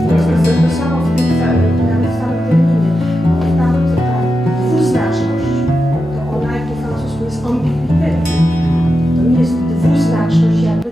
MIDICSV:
0, 0, Header, 1, 2, 480
1, 0, Start_track
1, 0, Key_signature, 2, "major"
1, 0, Tempo, 487805
1, 78, Time_signature, 4, 2, 24, 8
1, 10651, End_track
2, 0, Start_track
2, 0, Title_t, "Steel-string acoustic guitar"
2, 0, Program_c, 0, 25
2, 74, Note_on_c, 0, 40, 68
2, 84, Note_on_c, 0, 52, 62
2, 88, Note_on_c, 0, 55, 61
2, 93, Note_on_c, 0, 59, 63
2, 100, Note_on_c, 0, 62, 68
2, 309, Note_off_c, 0, 59, 0
2, 313, Note_on_c, 0, 57, 57
2, 434, Note_off_c, 0, 57, 0
2, 434, Note_on_c, 0, 59, 44
2, 545, Note_off_c, 0, 62, 0
2, 546, Note_off_c, 0, 52, 0
2, 550, Note_on_c, 0, 52, 60
2, 556, Note_on_c, 0, 62, 51
2, 1029, Note_off_c, 0, 59, 0
2, 1033, Note_on_c, 0, 57, 61
2, 1158, Note_off_c, 0, 57, 0
2, 1158, Note_on_c, 0, 59, 53
2, 1271, Note_on_c, 0, 47, 67
2, 1273, Note_off_c, 0, 62, 0
2, 1277, Note_on_c, 0, 64, 53
2, 1510, Note_off_c, 0, 40, 0
2, 1514, Note_on_c, 0, 42, 67
2, 1752, Note_off_c, 0, 42, 0
2, 1757, Note_on_c, 0, 43, 61
2, 1959, Note_off_c, 0, 52, 0
2, 1960, Note_off_c, 0, 47, 0
2, 1964, Note_off_c, 0, 64, 0
2, 1992, Note_off_c, 0, 59, 0
2, 1993, Note_off_c, 0, 43, 0
2, 1996, Note_off_c, 0, 55, 0
2, 1998, Note_on_c, 0, 45, 77
2, 2005, Note_on_c, 0, 64, 61
2, 2247, Note_on_c, 0, 61, 51
2, 2460, Note_off_c, 0, 64, 0
2, 2467, Note_on_c, 0, 52, 65
2, 2473, Note_on_c, 0, 64, 55
2, 2955, Note_off_c, 0, 61, 0
2, 2959, Note_on_c, 0, 61, 64
2, 3188, Note_off_c, 0, 64, 0
2, 3188, Note_on_c, 0, 40, 60
2, 3191, Note_off_c, 0, 45, 0
2, 3196, Note_on_c, 0, 66, 54
2, 3667, Note_off_c, 0, 61, 0
2, 3679, Note_on_c, 0, 61, 64
2, 3876, Note_off_c, 0, 52, 0
2, 3877, Note_off_c, 0, 40, 0
2, 3881, Note_off_c, 0, 66, 0
2, 3883, Note_off_c, 0, 61, 0
2, 3905, Note_on_c, 0, 47, 68
2, 3914, Note_on_c, 0, 66, 71
2, 4151, Note_on_c, 0, 61, 48
2, 4379, Note_off_c, 0, 66, 0
2, 4386, Note_on_c, 0, 54, 55
2, 4391, Note_on_c, 0, 66, 58
2, 4835, Note_off_c, 0, 47, 0
2, 4836, Note_off_c, 0, 54, 0
2, 4839, Note_off_c, 0, 61, 0
2, 4839, Note_off_c, 0, 66, 0
2, 4860, Note_on_c, 0, 45, 75
2, 4866, Note_on_c, 0, 64, 69
2, 5119, Note_on_c, 0, 61, 55
2, 5339, Note_off_c, 0, 45, 0
2, 5343, Note_on_c, 0, 47, 58
2, 5582, Note_off_c, 0, 47, 0
2, 5586, Note_on_c, 0, 49, 62
2, 5796, Note_off_c, 0, 64, 0
2, 5804, Note_off_c, 0, 61, 0
2, 5826, Note_off_c, 0, 49, 0
2, 5828, Note_on_c, 0, 38, 47
2, 5838, Note_on_c, 0, 66, 41
2, 6059, Note_off_c, 0, 66, 0
2, 6071, Note_on_c, 0, 66, 41
2, 6306, Note_on_c, 0, 50, 43
2, 6792, Note_on_c, 0, 45, 43
2, 7507, Note_off_c, 0, 38, 0
2, 7519, Note_on_c, 0, 38, 49
2, 7725, Note_off_c, 0, 66, 0
2, 7753, Note_off_c, 0, 45, 0
2, 7755, Note_off_c, 0, 38, 0
2, 7762, Note_on_c, 0, 40, 51
2, 7770, Note_on_c, 0, 62, 46
2, 8004, Note_on_c, 0, 57, 35
2, 8120, Note_off_c, 0, 57, 0
2, 8120, Note_on_c, 0, 59, 35
2, 8233, Note_off_c, 0, 50, 0
2, 8239, Note_on_c, 0, 52, 41
2, 8723, Note_on_c, 0, 47, 49
2, 9182, Note_off_c, 0, 52, 0
2, 9194, Note_on_c, 0, 52, 43
2, 9200, Note_off_c, 0, 47, 0
2, 9201, Note_on_c, 0, 55, 39
2, 9423, Note_off_c, 0, 59, 0
2, 9435, Note_on_c, 0, 59, 44
2, 9648, Note_off_c, 0, 52, 0
2, 9648, Note_off_c, 0, 59, 0
2, 9655, Note_off_c, 0, 40, 0
2, 9668, Note_on_c, 0, 45, 55
2, 9677, Note_on_c, 0, 52, 43
2, 9680, Note_off_c, 0, 55, 0
2, 9684, Note_on_c, 0, 57, 43
2, 9687, Note_off_c, 0, 62, 0
2, 9690, Note_on_c, 0, 61, 41
2, 9700, Note_on_c, 0, 64, 47
2, 9912, Note_off_c, 0, 61, 0
2, 9916, Note_on_c, 0, 61, 40
2, 10138, Note_off_c, 0, 52, 0
2, 10150, Note_on_c, 0, 52, 43
2, 10635, Note_off_c, 0, 45, 0
2, 10651, Note_off_c, 0, 52, 0
2, 10651, Note_off_c, 0, 57, 0
2, 10651, Note_off_c, 0, 61, 0
2, 10651, Note_off_c, 0, 64, 0
2, 10651, End_track
0, 0, End_of_file